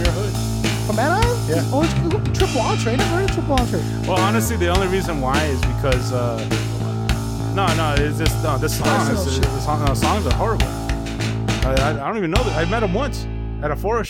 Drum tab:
CC |----------------|x---------------|----------------|----------------|
HH |o-o-o-o-o-o-----|----o---o---o---|o---o---o---o---|o---o---o---o---|
SD |----o-------o---|----o------oo---|----o------oo---|----o------oo---|
T1 |-------------o--|----------------|----------------|----------------|
T2 |--------------o-|----------------|----------------|----------------|
FT |---------------o|----------------|----------------|----------------|
BD |o-------o-------|o-----o-o-------|o-----o-o-------|o-----o-o-------|

CC |----------------|----x-----------|
HH |o---o---o-------|----------------|
SD |----o------oo-o-|o---------------|
T1 |----------------|----------------|
T2 |----------------|----------------|
FT |----------------|----------------|
BD |o--o--o-o-o----o|o---o-----------|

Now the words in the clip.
your hood. from Anaheim. Yeah. He's orange, triple entree. Never heard of triple entree. Well, honestly, the only reason why is because uh You don't like it. That's not- no, no, it's just no. The songs, Personal the, shit. the song, no, songs are horrible. I, I, I don't even know that. I met him once at a Forest